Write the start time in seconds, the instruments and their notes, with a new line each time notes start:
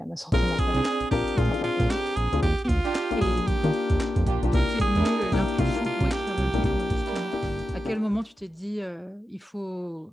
0.32 analog synth bass A#1, grand piano C4 D4 F4 G#4, tenor saxophone A#4, kick, closed hi-hat
0.48 closed hi-hat
0.59 tenor saxophone G#4, kick, closed hi-hat
0.74 analog synth bass C2, string section C4 D4 G#4, closed hi-hat
0.85 snare, clap, closed hi-hat
1.00 analog synth bass A#1, closed hi-hat
1.11 analog synth bass A#1, grand piano C4 D4 F4 A#4, tenor saxophone G4, kick, open hi-hat
1.28 closed hi-hat
1.37 analog synth bass A#2, grand piano C4 D4 F4 G#4, tenor saxophone F4, kick, closed hi-hat
1.53 grand piano C4 D4 F4 G#4, closed hi-hat
1.64 analog synth bass A#2, tenor saxophone F4, closed hi-hat
1.80 analog synth bass A#2, kick, closed hi-hat
1.90 tenor saxophone G4, snare, clap, closed hi-hat
2.07 closed hi-hat
2.16 analog synth bass A#1, tenor saxophone G#4, closed hi-hat
2.32 analog synth bass D2, grand piano C4 D4 F4 G#4, closed hi-hat
2.42 analog synth bass D#2, tenor saxophone G4, kick, closed hi-hat
2.59 closed hi-hat
2.64 tenor saxophone G4
2.68 analog synth bass D2, tenor saxophone F4, kick, closed hi-hat
2.85 string section D4 F4 G4, closed hi-hat
2.95 snare, clap, closed hi-hat
3.10 analog synth bass A#1, grand piano A#3 D4 F4 G4, closed hi-hat
3.21 analog synth bass A#1, tenor saxophone G#4, kick, open hi-hat
3.37 closed hi-hat
3.47 analog synth bass D#3, tenor saxophone G4, kick, closed hi-hat
3.64 analog synth bass D#3, grand piano A#3 D4 F4 G4, closed hi-hat
3.74 closed hi-hat
3.90 analog synth bass D#2, kick, closed hi-hat
4.00 snare, clap, closed hi-hat
4.16 analog synth bass F2, kick, closed hi-hat
4.27 analog synth bass A#1, string section D4 F4 G4, kick, closed hi-hat
4.43 analog synth bass B1, grand piano A#3 D4 F4 G4, closed hi-hat
4.53 analog synth bass C2, grand piano A#3 D4 E4 G4, tenor saxophone A#4, kick, closed hi-hat
4.69 closed hi-hat
4.80 tenor saxophone G#4, kick, closed hi-hat
4.95 analog synth bass E2, string section D4 E4 A#4, closed hi-hat
5.06 snare, clap, closed hi-hat
5.22 analog synth bass C2, closed hi-hat
5.32 analog synth bass C2, grand piano A#3 D4 E4 A#4, tenor saxophone G4, kick, open hi-hat
5.49 closed hi-hat
5.58 analog synth bass C3, grand piano A#3 D4 E4 G4, tenor saxophone F4, kick, closed hi-hat
5.74 grand piano A#3 D4 E4 A#4, closed hi-hat
5.85 analog synth bass C3, tenor saxophone F4, closed hi-hat
6.00 analog synth bass C3, kick, closed hi-hat
6.11 tenor saxophone G4, snare, clap, closed hi-hat
6.27 closed hi-hat
6.37 analog synth bass C2, closed hi-hat
6.54 analog synth bass B1, grand piano A#3 D4 E4 G4, closed hi-hat
6.64 analog synth bass C2, tenor saxophone G4, kick, closed hi-hat
6.80 closed hi-hat
6.90 analog synth bass A#1, kick, closed hi-hat
7.06 string section D4 E4 A#4, closed hi-hat
7.16 snare, clap, closed hi-hat
7.32 analog synth bass G1, grand piano A#3 D4 E4 G4, closed hi-hat
7.43 analog synth bass G1, kick, snare, open hi-hat
7.59 closed hi-hat
7.69 analog synth bass C3, kick, closed hi-hat
7.85 analog synth bass C3, grand piano A#3 D4 E4 G4, closed hi-hat
7.95 closed hi-hat
8.11 analog synth bass C2, kick, closed hi-hat
8.22 snare, clap, closed hi-hat
8.38 analog synth bass D#2, kick, closed hi-hat
8.48 analog synth bass A#1, string section D4 E4 A#4, kick, closed hi-hat
8.64 analog synth bass B1, grand piano A#3 D4 E4 A#4, closed hi-hat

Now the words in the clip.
à ma santé mentale. Important. Et d'où est venue l'impulsion pour écrire le livre, justement? À quel moment tu t'es dit, il faut...